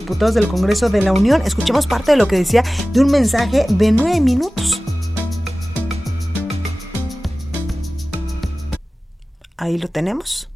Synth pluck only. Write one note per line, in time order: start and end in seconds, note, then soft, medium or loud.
0.41 0.53 F3 medium
0.41 0.54 D4 medium
0.41 0.54 E4 loud
1.00 1.12 F3 medium
1.00 1.13 D4 medium
1.00 1.13 E4 loud
1.59 1.72 F3 medium
1.59 1.72 D4 medium
1.59 1.73 E4 loud
2.19 2.31 F3 medium
2.19 2.32 D4 medium
2.19 2.32 G4 medium
2.78 2.91 G3 medium
2.78 2.91 A#3 medium
2.78 2.92 E4 loud
3.38 3.50 G3 medium
3.38 3.51 A#3 medium
3.38 3.51 E4 loud
3.97 4.09 G3 medium
3.97 4.10 A#3 medium
3.97 4.10 E4 loud
4.56 4.69 G3 medium
4.56 4.69 A#3 medium
4.56 4.70 E4 medium
5.16 5.28 G3 medium
5.16 5.29 A#3 medium
5.16 5.29 E4 loud
5.75 5.88 G3 medium
5.75 5.88 A#3 medium
5.75 5.89 E4 medium
6.35 6.47 G3 medium
6.35 6.48 A#3 medium
6.35 6.48 D4 loud
6.94 7.06 G3 medium
6.94 7.07 A#3 medium
6.94 7.07 C4 loud
7.53 7.66 F3 medium
7.53 7.66 D4 medium
7.53 7.67 E4 loud
8.13 8.25 F3 medium
8.13 8.26 D4 medium
8.13 8.26 E4 medium
8.72 8.78 F3 medium
8.72 8.78 D4 medium
8.72 8.78 E4 loud